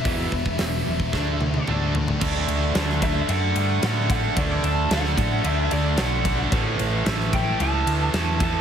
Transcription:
<<
  \new Staff \with { instrumentName = "Lead electric guitar" } { \time 4/4 \key d \mixolydian \tempo 4 = 112 e''2. r4 | r4. e''8 fis''8 fis''8 fis''8 fis''8 | d''8 a''8 fis''4 e''8 d''8 fis''8. r16 | r4. g''8 a''4 a''8 a''8 | }
  \new Staff \with { instrumentName = "Distorted electric guitar" } { \clef bass \time 4/4 \key d \mixolydian <e, b, e>8 <e, b,>8 <e, b,>8 <e, b,>8 <d a d'>8 <d a>8 <d a d'>8 <d a>8 | <d a d'>4 <d a d'>8 <d a d'>8 <d a d'>4 <d a d'>8 <d a d'>8 | <d a d'>4 <d a d'>8 <d a d'>8 <d a d'>4 <d a d'>8 <d a d'>8 | <a, e a>4 <a, e a>8 <a, e a>8 <a, e a>4 <a, e a>8 <a, e a>8 | }
  \new Staff \with { instrumentName = "Distorted electric guitar" } { \clef bass \time 4/4 \key d \mixolydian <e, b, e>8 <e, b,>8 <e, b,>8 <e, b,>8 <d a d'>8 <d a>8 <d a d'>8 <d a>8 | <d a d'>4 <d a d'>8 <d a d'>8 <d a d'>4 <d a d'>8 <d a d'>8 | <d a d'>4 <d a d'>8 <d a d'>8 <d a d'>4 <d a d'>8 <d a d'>8 | <a, e a>4 <a, e a>8 <a, e a>8 <a, e a>4 <a, e a>8 <a, e a>8 | }
  \new Staff \with { instrumentName = "Distorted electric guitar" } { \clef bass \time 4/4 \key d \mixolydian <e, b, e>2 <d a d'>4 <d a d'>4 | r1 | r1 | r1 | }
  \new Staff \with { instrumentName = "Fingered electric bass" } { \clef bass \time 4/4 \key d \mixolydian e,,8 e,,8 e,,8 e,,8 d,4 d,4 | d,8 d,8 d,4 fis,8 g,8 a,4 | d,8 d,8 d,8 a,8 d,8 d,8 b,,4 | a,,8 a,,8 a,,4 cis,8 d,8 e,4 | }
  \new DrumStaff \with { instrumentName = "Drums" } \drummode { \time 4/4 <hho bd>8 bd16 bd16 <hho sn>8. bd16 <bd sn>8 tommh16 tommh16 toml8 tomfh16 tomfh16 | <cymc bd>8 cymr8 <cymr sn>16 sn16 <bd cymr>8 cymr8 cymr8 <cymr sn>8 <bd cymr>8 | <bd cymr>8 cymr8 <cymr sn>16 sn16 <bd cymr>8 cymr8 cymr8 <cymr sn>8 <bd cymr>8 | <bd cymr>8 cymr8 <cymr sn>16 sn16 <bd cymr>8 cymr8 cymr8 <cymr sn>8 <bd cymr>8 | }
>>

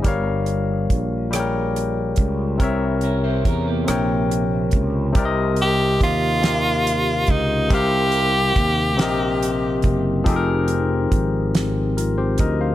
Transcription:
<<
  \new Staff \with { instrumentName = "Tine electric piano" } { \time 6/8 \key c \phrygian \tempo 4. = 47 <g g' bes' des'' f''>4 r8 <g g' aes' bes' des'' g''>4 r8 | <c c' bes' des'' e''>4 r8 <c c' bes' des'' g''>4 r8 | <c c' g' bes' d'' ees''>4 r8 <c c' g' bes' f''>4 r8 | <c c' g' bes' f''>4 r8 <c c' g' bes' ees''>4 r8 |
<f c' ees' g' aes' a' bes'>4 r4 <f' bes'>16 <g' c''>16 <bes' ees''>16 <c'' f''>16 | }
  \new Staff \with { instrumentName = "Tenor saxophone" } { \time 6/8 \key c \phrygian r2. | r2. | r8 g'8 f'4. ees'8 | g'2~ g'8 r8 |
r2. | }
  \new Staff \with { instrumentName = "Clean electric guitar" } { \time 6/8 \key c \phrygian r2. | r8 <des' bes'>16 <e' c''>16 <des' bes'>16 <bes g'>4. r16 | r2. | r2. |
r2. | }
  \new Staff \with { instrumentName = "Fretless electric bass" } { \clef bass \time 6/8 \key c \phrygian g,,4 bes,,4. des,8 | c,4 e,8 bes,,4 des,8 | c,4 ees,4. des,8 | c,4 ees,8 bes,,4 ges,,8 |
f,,4 aes,,4. d,8 | }
  \new DrumStaff \with { instrumentName = "Drums" } \drummode { \time 6/8 <hh bd>8 hh8 <hh bd>8 <hh ss>8 hh8 <hh bd>8 | <hh bd>8 hh8 <hh bd>8 <hh ss>8 hh8 <hh bd>8 | <hh bd>8 hh8 <hh bd>8 <hh sn>8 hh8 <hh bd>8 | <hh bd>8 hh8 <hh bd>8 <hh sn>8 hh8 <hh bd>8 |
<hh bd>8 hh8 <hh bd>8 <hh sn>8 hh8 <hh bd>8 | }
>>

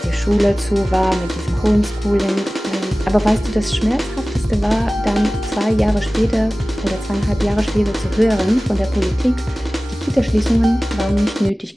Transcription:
<<
  \new Staff \with { instrumentName = "Synth bell" } { \time 4/4 \key g \phrygian \tempo 4 = 167 r1 | r1 | r1 | r4. g''8 r16 g''4 r8. |
r1 | r1 | r1 | r4. g''8 r8 d''4. | }
  \new Staff \with { instrumentName = "Synth texture" } { \time 4/4 \key g \phrygian <bes' bes''>1~ | <bes' bes''>1 | r1 | r1 |
r1 | r1 | r1 | r1 | }
  \new Staff \with { instrumentName = "Ambient pad" } { \time 4/4 \key g \phrygian r8. <c' d' f' aes' bes'>2.~ <c' d' f' aes' bes'>16 | r8. <c' d' f' aes' bes'>2.~ <c' d' f' aes' bes'>16 | r8. <bes d' f' g' bes'>2~ <bes d' f' g' bes'>8 r8. | r8. <bes d' f' g' bes'>2~ <bes d' f' g' bes'>8 r8. |
r8. <c' ees' f' aes' bes'>2~ <c' ees' f' aes' bes'>8 r8. | r8. <c' ees' f' aes' bes'>2~ <c' ees' f' aes' bes'>8 r8. | r8. <c' d' ees' g' bes'>2~ <c' d' ees' g' bes'>8 r8. | r8. <c' d' ees' g' bes'>2~ <c' d' ees' g' bes'>8 r8. | }
  \new Staff \with { instrumentName = "808-style bass" } { \clef bass \time 4/4 \key g \phrygian bes,,2.~ bes,,8 d,8 | bes,,2 r2 | g,,2.~ g,,8 c,8 | g,,2.~ g,,16 r8. |
aes,,2.~ aes,,8 c,8 | aes,,2.~ aes,,16 aes,16 f,,8 | c,2.~ c,8 f,8 | c,2.~ c,16 r8. | }
  \new DrumStaff \with { instrumentName = "Drums" } \drummode { \time 4/4 <hho bd tamb>16 <hh sn>16 <hho tamb>16 sn16 <hho sn tamb>16 bd16 <hho sn tamb>8 <hho tamb>16 <bd sn>16 <hho sn tamb>16 sn16 <hho sn>8 <hho sn tamb>16 <hh sn>16 | <hho bd tamb>16 <bd tamb>16 <hh hho sn>16 <bd tamb>16 <hho sn tamb>16 hh16 <hho tamb>8 <hho sn tamb>16 <hho sn>16 <hho sn tamb>16 <hh hho sn>16 <hho sn tamb>16 <hho sn tamb>16 <hho sn tamb>16 <hho sn tamb>16 | <hho bd tamb>16 <hh sn>16 <hho tamb>16 sn16 <hho sn tamb>16 bd16 <hho sn tamb>8 <hho tamb>16 <bd sn>16 <hho sn tamb>16 sn16 <hho sn>8 <hho tamb>16 sn16 | <hho bd tamb>16 bd16 <hho bd tamb>16 sn16 <hho sn tamb>16 <hh bd>16 <hho tamb>8 <hho sn tamb>16 <hho sn>16 <hho sn tamb>16 <hh bd>16 <hho sn tamb>16 <hh hho sn>16 <hho sn tamb>16 <hh bd>16 |
<hho bd tamb>16 <hh sn>16 <hho tamb>16 sn16 <hho sn tamb>16 bd16 <hho sn tamb>8 <hho tamb>16 <bd sn>16 <hho sn tamb>16 sn16 <hho sn>8 <hho tamb>16 sn16 | <hho bd tamb>16 bd16 <hho sn tamb>16 <bd sn>16 <hho sn tamb>16 <hh hho sn>16 <bd tamb>16 <hho sn>16 <hho sn tamb>16 bd16 <hho sn tamb>16 hh16 <hho sn tamb>16 <sn tamb>16 <hho sn tamb>16 <sn tamb>16 | <hho bd tamb>16 <hh sn>16 <hho tamb>16 sn16 <hho sn tamb>16 bd16 <hho sn tamb>8 <hho tamb>16 <bd sn>16 <hho sn tamb>16 sn16 <hho sn>8 <hho tamb>16 sn16 | <hho bd tamb>16 bd16 <hho bd tamb>16 sn16 <hho sn tamb>16 <hh bd>16 <hho tamb>8 <hho sn tamb>16 <hho sn>16 <hho sn tamb>16 <hh bd>16 <hho sn tamb>16 <hh hho sn>16 <hho sn tamb>16 <hh bd>16 | }
>>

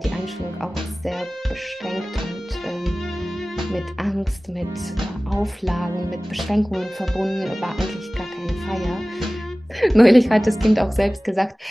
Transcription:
<<
  \new Staff \with { instrumentName = "Lead electric guitar" } { \time 4/4 \key f \minor \tempo 4 = 85 r4. c''4 bes'16 aes'16 bes'8 f'8~ | f'4. r2 r8 | r4. c''4 bes'16 aes'16 bes'8 f'8~ | f'4. r2 r8 | }
  \new Staff \with { instrumentName = "String section" } { \time 4/4 \key f \minor <aes ees' f'>4 r4. <aes ees' f'>8 r8 <aes ees' g'>16 r16 | <aes ees' f'>4 r4. <aes ees' f'>8 r8 <aes ees' f'>16 r16 | <aes ees' f'>4 r4. <aes ees' g'>8 r8 <aes ees' f'>16 r16 | <aes ees' f'>4 r4. <aes ees' f'>8 r8 <aes ees' aes'>16 r16 | }
  \new Staff \with { instrumentName = "Tine electric piano" } { \time 4/4 \key f \minor << { r1 | r1 | r1 | r2 r8 g''16 f''16 \tuplet 3/2 { ees''8 f''8 des''8 } | } \\ { <aes ees' g'>4 r4. <aes ees' g'>4 r8 | <aes ees' g'>4 r4. <aes ees' g'>4 r8 | <aes ees' g'>4 r4. <aes ees' g'>4 r8 | <aes ees' g'>4 r4. <aes ees' g'>4 r8 | } >> }
  \new Staff \with { instrumentName = "Fingered electric bass" } { \clef bass \time 4/4 \key f \minor f,16 r16 f,8 ees,8 r2 r8 | ees,8 f,16 r16 ees,4. f,16 f,8 c,8 r16 | f,16 r16 f,8 ees,8 r2 r8 | ees,8 f,16 r16 ees,4. f,16 f,8 c,8 r16 | }
  \new DrumStaff \with { instrumentName = "Drums" } \drummode { \time 4/4 <cymc bd>4 <hh sn>4 <hh bd>4 <hh bd sn>8 bd8 | <hh bd>4 <hh sn>4 <hh bd>4 <hh bd sn>8 bd8 | <hh bd>8. sn16 <hh sn>4 <hh bd>4 <hh bd sn>8 bd8 | <hh bd>8 bd8 <hh sn>4 <hh bd>4 <hh bd sn>8 bd8 | }
>>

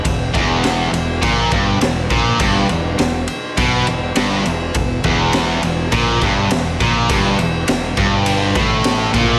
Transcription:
<<
  \new Staff \with { instrumentName = "Distorted electric guitar" } { \clef bass \time 4/4 \key e \minor \tempo 4 = 102 e,8 e,4 e,8 ais,8 g,8 e,8 ais,8 | g,8 e,8 e,8 r8 b,8 e,8 g,8 e,8 | e,8 e,4 e,8 ais,8 g,8 e,8 ais,8 | g,8 e,8 e,8 g,4 a,4 ais,8 | }
  \new Staff \with { instrumentName = "Distorted electric guitar" } { \clef bass \time 4/4 \key e \minor e,8 e,4 e,8 ais,8 g,8 e,8 ais,8 | g,8 e,8 e,8 r8 b,8 e,8 g,8 e,8 | e,8 e,4 e,8 ais,8 g,8 e,8 ais,8 | g,8 e,8 e,8 g,4 a,4 ais,8 | }
  \new Staff \with { instrumentName = "Fingered electric bass" } { \clef bass \time 4/4 \key e \minor e,,8 e,,4 e,,8 ais,,8 g,,8 e,,8 ais,,8 | g,,8 e,,8 e,,8 r8 b,,8 e,,8 g,,8 e,,8 | e,,8 e,,4 e,,8 ais,,8 g,,8 e,,8 ais,,8 | g,,8 e,,8 e,,8 g,,4 a,,4 ais,,8 | }
  \new DrumStaff \with { instrumentName = "Drums" } \drummode { \time 4/4 <bd cymr>8 <bd cymr>8 <cymr sn>8 cymr8 <bd cymr>8 <bd cymr>8 <cymr sn>8 <bd cymr>8 | <bd cymr>8 cymr8 <cymr sn>8 cymr8 <bd cymr>8 cymr8 <cymr sn>8 cymr8 | <bd cymr>8 <bd cymr>8 <cymr sn>8 cymr8 <bd cymr>8 <bd cymr>8 <cymr sn>8 <bd cymr>8 | <bd cymr>8 cymr8 <cymr sn>8 <bd cymr>8 cymr8 <bd cymr>8 <cymr sn>8 <bd cymr>8 | }
>>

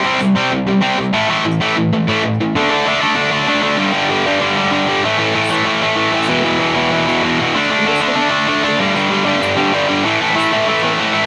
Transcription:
\new Staff \with { instrumentName = "Distorted electric guitar" } { \clef bass \time 4/4 \key a \major \tempo 4 = 192 <c g c'>8 <c g>8 <c g c'>8 <c g>8 <c g>8 <c g c'>8 <c g>8 <a, e a>8 | <a, e a>8 <a, e>8 <a, e a>8 <a, e>8 <a, e>8 <a, e a>8 <a, e>8 <a, e>8 | <d a d'>8 <d a d'>8 <d a d'>8 <d a d'>8 <d a d'>8 <d a d'>8 <d a d'>8 <d a d'>8 | <g, d g>8 <g, d g>8 <g, d g>8 <g, d g>8 <g, d g>8 <g, d g>8 <g, d g>8 <g, d g>8 |
<a, e a>8 <a, e a>8 <a, e a>8 <a, e a>8 <a, e a>8 <a, e a>8 <a, e a>8 <a, e a>8 | <e, b, e>8 <e, b, e>8 <e, b, e>8 <e, b, e>8 <e, b, e>8 <e, b, e>8 <e, b, e>8 <e, b, e>8 | <d a d'>8 <d a d'>8 <d a d'>8 <d a d'>8 <d a d'>8 <d a d'>8 <d a d'>8 <d a d'>8 | <g, d g>8 <g, d g>8 <g, d g>8 <g, d g>8 <g, d g>8 <g, d g>8 <g, d g>8 <g, d g>8 |
<a, e a>8 <a, e a>8 <a, e a>8 <a, e a>8 <a, e a>8 <a, e a>8 <a, e a>8 <a, e a>8 | }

